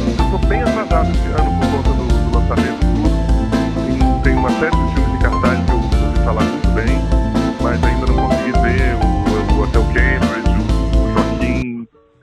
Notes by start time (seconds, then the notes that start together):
Already playing: A#1 F4 A4 C5 D5 A5
0.07 snare
0.19 C2 C4 E4 G4 C5 E5 A5, kick, closed hi-hat, tambourine
0.42 D2 C4 E4 G4 C5 E5, kick, closed hi-hat
0.54 G5
0.66 C4 E4 G4 C5 E5, snare, closed hi-hat, tambourine
0.90 E2 C4 E4 G4 C5 E5 F5, kick, closed hi-hat
1.02 F2, snare
1.14 F1 C4 F4 A4 C5 F5, kick, closed hi-hat, tambourine
1.38 C4 F4 A4 C5 F5 G5, kick, closed hi-hat
1.50 F2
1.61 F1 A3 C4 F4 A4 C5 F5, snare, closed hi-hat, tambourine
1.85 C2 C4 F4 A4 C5 E5 A5, kick, snare, closed hi-hat
1.98 snare
2.09 D2 D4 F4 A4 D5 F5, kick, closed hi-hat, tambourine
2.32 E2 D4 F4 A4 D5 F5, kick, closed hi-hat
2.57 A3 D4 F4 A4 D5 F5, snare, closed hi-hat, tambourine
2.80 F2 D4 F4 A4 D5 G5, kick, closed hi-hat
2.93 A2, snare
3.04 A1 C4 E4 A4 C5 E5 A5, kick, closed hi-hat, tambourine
3.28 C4 E4 A4 C5 G5, kick, closed hi-hat
3.41 A2
3.52 A1 A3 C4 E4 A4 C5 G5, snare, closed hi-hat, tambourine
3.76 C4 E4 A4 C5 E5, snare, open hi-hat
3.89 B1, snare
4.00 C2 C4 E4 G4 C5 E5 G5, kick, closed hi-hat, tambourine
4.24 D2 C4 E4 G4 C5 E5, kick, closed hi-hat
4.37 A5
4.48 G3 C4 E4 G4 C5 E5, snare, closed hi-hat, tambourine
4.60 muted fingered electric bass stroke
4.72 E2 C4 E4 G4 C5 E5 B5, kick, closed hi-hat
4.86 snare
4.96 F1 C4 F4 A4 C5 F5 G5, kick, closed hi-hat, tambourine
5.21 C4 F4 A4 C5 F5, kick, closed hi-hat
5.32 F1 C6
5.44 F2 A3 C4 F4 A4 C5 F5, snare, closed hi-hat, tambourine
5.68 C2 C4 F4 A4 C5 F5 A5, kick, snare, closed hi-hat
5.81 snare
5.91 D2 D4 F4 A4 D5 F5, kick, closed hi-hat, tambourine
6.15 E2 D4 F4 A4 D5 F5, kick, closed hi-hat
6.39 A3 D4 F4 A4 D5 F5, snare, closed hi-hat, tambourine
6.64 F2 D4 F4 A4 D5 F5, kick, closed hi-hat
6.75 A2, snare
6.87 A1 C4 E4 A4 C5 E5 A5, kick, closed hi-hat, tambourine
7.11 C4 E4 A4 C5 E5, kick, closed hi-hat
7.24 A2
7.35 A1 A3 C4 E4 A4 C5 E5, snare, closed hi-hat, tambourine
7.59 C2 C4 E4 A4 C5 E5, snare, closed hi-hat
7.72 E2, snare
7.83 C2 C4 E4 G4 C5 E5 A5 C6, kick, closed hi-hat, tambourine
8.07 D2 C4 E4 G4 C5 D5, kick, closed hi-hat
8.18 G5
8.30 G3 C4 E4 G4 C5 E5, snare, closed hi-hat, tambourine
8.54 E2 C4 E4 G4 C5 E5 F5, kick, closed hi-hat
8.67 F2, snare
8.78 F1 C4 F4 A4 C5 F5 B5, kick, closed hi-hat, tambourine
9.01 F2 C4 F4 A4 C5 F5 G5, kick, closed hi-hat
9.14 F1
9.26 G1 A3 C4 F4 A4 C5 F5, snare, closed hi-hat, tambourine
9.49 C2 C4 F4 A4 C5 F5 A5, kick, snare, closed hi-hat
9.63 snare
9.74 D2 D4 F4 A4 D5 F5 A5, kick, closed hi-hat, tambourine
9.96 E2 D4 F4 A4 D5 F5, kick, closed hi-hat
10.20 A3 D4 F4 A4 D5 F5, snare, closed hi-hat, tambourine
10.44 F2 D4 F4 A4 D5 F5, kick, closed hi-hat
10.57 A2, snare
10.69 A1 C4 E4 A4 C5 E5 C6, kick, closed hi-hat, tambourine
10.92 C4 E4 A4 C5 E5, kick, closed hi-hat
11.05 A2
11.16 A1 A3 C4 E4 A4 C5 E5, snare, closed hi-hat, tambourine
11.40 B1 C4 E4 A4 C5 E5, snare, closed hi-hat
11.54 snare